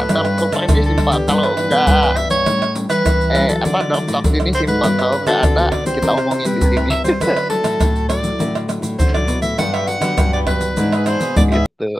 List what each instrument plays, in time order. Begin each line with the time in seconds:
Already playing: soprano saxophone B4
0.09 nylon-string guitar G2 G3 A3 D4, pandeiro, tamborim, shaker, surdo
0.25 pandeiro, tamborim, shaker
0.38 nylon-string guitar G3 A3 D4, pandeiro, shaker
0.52 nylon-string guitar D3 G3 A3 D4, soprano saxophone A4, pandeiro, tamborim, shaker
0.69 nylon-string guitar D3, pandeiro, tamborim, shaker, surdo
0.84 soprano saxophone A4, pandeiro, shaker
0.98 nylon-string guitar G3 A3 D4, pandeiro, tamborim, surdo
1.12 nylon-string guitar E3 B3 D4, soprano saxophone G4, pandeiro, shaker
1.28 nylon-string guitar G2, soprano saxophone B4, pandeiro, shaker, surdo
1.43 pandeiro, tamborim, shaker
1.57 nylon-string guitar E3 B3 D4, pandeiro, tamborim
1.71 nylon-string guitar B2, pandeiro, shaker
1.87 nylon-string guitar G2, pandeiro, shaker, surdo
2.03 nylon-string guitar E3 B3 D4, pandeiro, tamborim, shaker
2.16 soprano saxophone E5, pandeiro
2.30 nylon-string guitar G2, soprano saxophone C#5, pandeiro, shaker
2.46 nylon-string guitar A2 G3 C#4 E4, pandeiro, tamborim, shaker, surdo
2.62 pandeiro, tamborim, shaker
2.75 nylon-string guitar G3 C#4 E4, pandeiro, shaker
2.89 nylon-string guitar E3 G3 C#4 E4, soprano saxophone B4, pandeiro, tamborim, shaker
3.05 nylon-string guitar E3, pandeiro, tamborim, shaker, surdo
3.21 pandeiro, shaker
3.35 nylon-string guitar G3 C#4 E4, pandeiro, tamborim, shaker
3.48 nylon-string guitar F#3 A3 E4, soprano saxophone A4, pandeiro, shaker
3.65 nylon-string guitar D3, soprano saxophone D5, pandeiro, shaker, surdo
3.80 pandeiro, tamborim, shaker
3.94 nylon-string guitar F#3 A3 E4, pandeiro, tamborim, shaker
4.08 nylon-string guitar A2, pandeiro, shaker
4.24 nylon-string guitar A2 D3 F#3 A3 E4, pandeiro, shaker, surdo
4.40 nylon-string guitar F#3 A3 E4, pandeiro, tamborim, shaker
4.53 soprano saxophone C5, pandeiro, shaker
4.67 nylon-string guitar G#2, soprano saxophone B4, pandeiro, shaker
4.83 nylon-string guitar G2 G3 B3 D4 F#4, pandeiro, tamborim, shaker, surdo
4.99 pandeiro, tamborim, shaker
5.12 pandeiro
5.26 nylon-string guitar D3 B3 D4 F#4, soprano saxophone A4, pandeiro, tamborim, shaker
5.43 nylon-string guitar D3, pandeiro, tamborim, shaker, surdo
5.58 nylon-string guitar B3 D4 F#4, pandeiro, shaker
5.72 soprano saxophone D5, pandeiro, tamborim, surdo
5.86 nylon-string guitar C4 E4 G4, soprano saxophone C5, pandeiro, shaker
6.02 nylon-string guitar C3, pandeiro, shaker, surdo
6.18 pandeiro, tamborim, shaker
6.31 pandeiro, tamborim, shaker
6.45 nylon-string guitar G3 C4 E4 G4, soprano saxophone B4, pandeiro, shaker
6.61 nylon-string guitar G2 C3, pandeiro, shaker, surdo
6.77 nylon-string guitar C4 E4 G4, pandeiro, tamborim, shaker
6.90 soprano saxophone E5, pandeiro
7.04 nylon-string guitar G3, soprano saxophone C5, pandeiro, shaker
7.20 nylon-string guitar D3 F#3 A3 E4, soprano saxophone B4, pandeiro, tamborim, shaker, surdo
7.36 pandeiro, tamborim, shaker
7.50 nylon-string guitar F#3 A3 E4, soprano saxophone A4, pandeiro
7.63 nylon-string guitar A2 F#3 A3 E4, pandeiro, tamborim, shaker
7.79 nylon-string guitar A2, pandeiro, tamborim, shaker, surdo
7.96 pandeiro, shaker
8.09 nylon-string guitar F#3 A3 E4, soprano saxophone D5, pandeiro, tamborim, shaker
8.23 nylon-string guitar F#3 A3 E4, pandeiro, shaker
8.39 nylon-string guitar A2 D3, pandeiro, shaker, surdo
8.55 pandeiro, tamborim, shaker
8.68 nylon-string guitar F#3 A3 E4, pandeiro, tamborim, shaker
8.82 nylon-string guitar A2, pandeiro, shaker
8.98 nylon-string guitar A2 D3, soprano saxophone C5, pandeiro, shaker, surdo
9.14 nylon-string guitar F#3 A3 E4, soprano saxophone D5, pandeiro, tamborim, shaker
9.27 nylon-string guitar B2, pandeiro, shaker
9.42 nylon-string guitar A2, soprano saxophone E5, pandeiro, shaker
9.58 nylon-string guitar G2 F#3 B3 D4, cavaquinho D4 G4 B4 F#5, soprano saxophone F#5, pandeiro, tamborim, shaker, surdo
9.73 cavaquinho G4 B4 F#5, soprano saxophone E5, pandeiro, tamborim, shaker
9.87 soprano saxophone F#5, muted cavaquinho stroke, pandeiro
10.01 nylon-string guitar D3 F#3 B3 D4, cavaquinho G4 B4 F#5, pandeiro, tamborim, shaker
10.17 nylon-string guitar G2 D3, cavaquinho D4 G4 B4 F#5, pandeiro, tamborim, shaker, surdo
10.33 cavaquinho G4 B4 F#5, soprano saxophone D5, pandeiro, shaker
10.47 nylon-string guitar F#3 B3 D4, soprano saxophone B4, pandeiro, tamborim, surdo
10.61 muted cavaquinho stroke, pandeiro, shaker
10.77 nylon-string guitar G#2 E3 B3 D4, cavaquinho D4 G#4 B4 E5, pandeiro, shaker, surdo
10.92 cavaquinho G#4 B4 E5, pandeiro, tamborim, shaker
11.06 nylon-string guitar E3 B3 D4, cavaquinho D4 G#4 B4 E5, soprano saxophone C5, pandeiro, tamborim, shaker
11.20 nylon-string guitar B2, cavaquinho G#4 B4 E5, pandeiro, shaker
11.36 nylon-string guitar G#2 E3 B3 D4, soprano saxophone D5, pandeiro, shaker, surdo
11.52 nylon-string guitar E3 B3 D4, cavaquinho G#4 B4 E5, soprano saxophone E5, pandeiro, tamborim, shaker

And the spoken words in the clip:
dorm trooper ini simpel. Kalau nggak eh apa dorm talks ini simpel. Kalau nggak ada kita omongin di sini gitu.